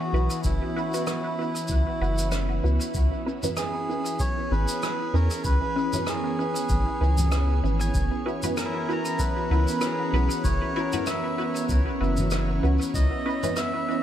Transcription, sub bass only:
0.13 B1
0.44 F#1
1.69 C#2
2.01 F#1
2.64 C#2
2.95 C#2
4.51 G#1
5.13 E2
5.45 C#2
6.69 G#1
7.01 C#2
7.63 G#1
7.95 F#1
9.51 C#2
10.13 B1
10.44 F#1
11.69 C#2
12.01 F#1
12.63 C#2
12.94 C#2

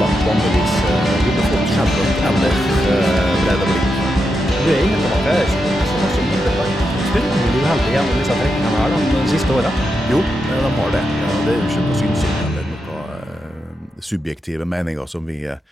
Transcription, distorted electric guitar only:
Already playing: D2 A2 D3
0.53 D2 A2 D3
1.85 C3 G3 C4
3.16 C3 G3 C4
4.48 G2 D3 G3
4.66 G2 D3 G3
4.82 G2 D3 G3
4.98 G2 D3 G3
5.14 G2 D3 G3
5.31 G2 D3 G3
5.47 G2 D3 G3
5.64 G2 D3 G3
5.80 G2 D3 G3
5.96 G2 D3 G3
6.13 G2 D3 G3
6.31 G2 D3 G3
6.47 G2 D3 G3
6.63 G2 D3 G3
6.80 E2 B2 E3
6.96 B2 F#3 B3
7.12 G2 D3 G3
7.30 G2 D3 G3
7.46 G2 D3 G3
7.62 G2 D3 G3
7.79 G2 D3 G3
7.95 G2 D3 G3
8.11 G2 D3 G3
8.29 G2 D3 G3
8.45 G2 D3 G3
8.60 G2 D3 G3
8.77 G2 D3 G3
8.93 G2 D3 G3
9.11 G2 D3 G3
9.28 G2 D3 G3
9.44 E2 B2 E3
9.61 B2 F#3 B3
9.77 D2 A2
9.81 D3
12.20 D2 A2 D3

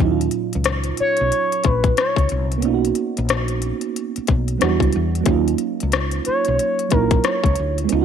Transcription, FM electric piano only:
Already playing: A#2 F#3
0.00 C#4 D#4
0.05 E4
0.11 F4
2.58 A#3 B3
2.63 C#4 D#4
2.68 F4
2.74 F#4
4.58 F#3 B3 D4 E4
4.63 G3 F#4
5.21 F#3 A#3
5.26 C#4 D#4
5.31 F4
6.89 F#3 A#3 C#4 D#4
6.94 E4
7.00 F4
7.84 G#3 B3
7.89 C#4 D#4
7.95 F4
8.01 F#4

